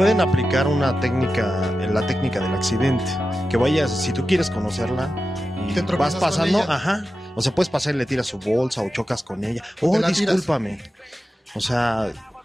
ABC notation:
X:1
M:6/4
L:1/8
Q:1/4=152
K:F#dor
V:1 name="Harp"
[Adefa]2 f2 e2 A2 f2 d2 | a2 f2 e2 A2 f2 d2 | a2 f2 e2 A2 f2 d2 | a2 f2 e2 A2 f2 d2 |
a2 f2 e2 A2 f2 d2 |]
V:2 name="Clean electric guitar"
F z E z C z F z3 A z | F z E z C z F z4 z | F z E z C z F z4 z | F z E z C z F z4 z |
F z E z C z F z4 z |]
V:3 name="Double bass" clef=bass
F,,12- | F,,12- | F,,12- | F,,12- |
F,,12 |]